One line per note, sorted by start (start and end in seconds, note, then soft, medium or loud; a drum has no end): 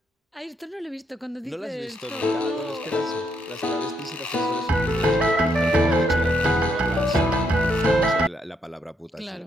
1.87 long guiro medium
2.21 2.46 C4 medium
2.21 2.47 E4 medium
2.21 2.47 A4 medium
2.21 short guiro medium
2.40 short guiro medium
2.58 long guiro medium
2.92 3.17 C4 medium
2.92 3.17 E4 medium
2.92 3.17 A4 medium
2.92 short guiro medium
3.10 short guiro medium
3.28 long guiro medium
3.62 3.87 B3 medium
3.62 3.88 E4 medium
3.62 3.88 G#4 medium
3.62 short guiro medium
3.81 short guiro medium
3.99 long guiro medium
4.34 4.58 B3 medium
4.34 4.58 E4 medium
4.34 4.58 B4 medium
4.34 short guiro medium
4.52 short guiro medium
4.69 5.25 A1 medium
4.69 4.86 B4 medium
4.69 bombo low medium
4.69 bombo rim medium
4.69 high conga soft
4.69 high timbale medium
4.69 long guiro medium
4.87 5.05 A4 medium
5.03 5.28 C4 medium
5.03 5.28 E4 medium
5.03 5.28 A4 medium
5.03 5.22 C5 medium
5.03 bombo rim medium
5.03 high conga medium
5.03 high timbale medium
5.03 short guiro medium
5.21 5.36 E5 medium
5.21 bombo rim medium
5.21 high timbale medium
5.21 short guiro medium
5.37 5.67 E2 loud
5.37 5.45 E5 medium
5.37 bombo rim medium
5.37 high conga soft
5.37 high timbale medium
5.37 long guiro medium
5.55 5.93 D5 medium
5.73 6.02 E2 medium
5.73 5.98 C4 medium
5.73 5.98 E4 medium
5.73 5.99 A4 medium
5.73 bombo low medium
5.73 bombo rim medium
5.73 high conga medium
5.73 high timbale medium
5.73 low timbale medium
5.73 short guiro medium
5.91 6.08 C5 medium
5.91 bombo rim medium
5.91 high timbale medium
5.91 short guiro medium
6.09 6.66 E1 medium
6.09 6.24 B4 medium
6.09 bombo low medium
6.09 bombo rim medium
6.09 high conga soft
6.09 high timbale medium
6.09 long guiro medium
6.25 6.92 B4 medium
6.44 6.69 B3 medium
6.44 6.69 E4 medium
6.44 6.70 G#4 medium
6.44 bombo rim medium
6.44 high conga medium
6.44 high timbale medium
6.44 short guiro medium
6.62 bombo rim medium
6.62 high timbale medium
6.62 short guiro medium
6.79 7.08 B1 loud
6.79 bombo rim medium
6.79 high conga soft
6.79 high timbale medium
6.79 long guiro medium
6.97 7.13 D5 medium
7.14 7.43 B1 medium
7.14 7.39 B3 medium
7.14 7.39 E4 medium
7.14 7.39 B4 medium
7.14 7.31 E5 medium
7.14 bombo low medium
7.14 bombo rim medium
7.14 high conga medium
7.14 high timbale medium
7.14 low timbale medium
7.14 short guiro medium
7.32 7.49 E5 medium
7.32 bombo rim medium
7.32 high timbale medium
7.32 short guiro medium
7.49 8.06 A1 medium
7.49 7.72 B4 medium
7.49 bombo low medium
7.49 bombo rim medium
7.49 high conga soft
7.49 high timbale medium
7.49 long guiro medium
7.70 7.86 A4 medium
7.83 8.09 C4 medium
7.83 8.09 E4 medium
7.83 8.09 A4 medium
7.83 8.05 C5 loud
7.83 bombo rim medium
7.83 high conga medium
7.83 high timbale medium
7.83 short guiro medium
8.02 8.21 E5 medium
8.02 bombo rim medium
8.02 high timbale medium
8.02 short guiro medium
8.19 8.27 E2 loud
8.19 8.26 E5 medium
8.19 bombo rim medium
8.19 high timbale medium
8.19 long guiro medium